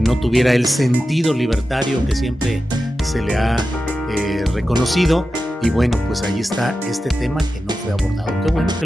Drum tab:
HH |x--x--x--x--x--x--x--x--x--x--|x--x--x--x--x--x--x--x--x--x--|x--x--x--x--x--x--x--x--------|
SD |------o-----------o-----o--o--|------o-----------o-----o-----|---o--o--------o--o---------o-|
T1 |------------------------------|------------------------------|------------------------o-----|
BD |o--------------o-----o--------|o--------------o-----o--------|o-----------o--o-----o----o---|